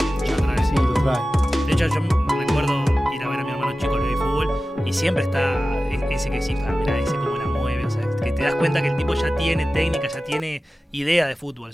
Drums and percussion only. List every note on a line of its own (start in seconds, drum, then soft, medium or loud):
0.00 finger snap loud
0.00 snare loud
0.00 closed hi-hat medium
0.19 closed hi-hat medium
0.29 snare medium
0.38 kick loud
0.38 closed hi-hat medium
0.57 kick loud
0.57 closed hi-hat loud
0.77 kick loud
0.77 closed hi-hat medium
0.96 kick medium
0.96 closed hi-hat medium
1.15 closed hi-hat medium
1.34 kick loud
1.34 closed hi-hat medium
1.39 closed hi-hat medium
1.43 closed hi-hat medium
1.48 closed hi-hat soft
1.53 finger snap loud
1.53 snare loud
1.53 closed hi-hat medium
1.72 kick loud
1.72 closed hi-hat medium
1.91 closed hi-hat medium
2.10 kick loud
2.10 closed hi-hat loud
2.29 closed hi-hat medium
2.48 finger snap medium
2.48 kick medium
2.48 snare medium
2.48 closed hi-hat medium
2.68 closed hi-hat medium
2.87 kick loud
2.87 closed hi-hat medium
9.94 closed hi-hat medium
10.13 closed hi-hat medium
10.32 closed hi-hat medium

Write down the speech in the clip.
eh, sí lo trae. De hecho, yo recuerdo ir a ver a mi hermano chico al baby fútbol y siempre está e-, ese que sí, mira, ese cómo la mueve, o sea, que te das cuenta que el tipo ya tiene técnica, ya tiene idea de fútbol, o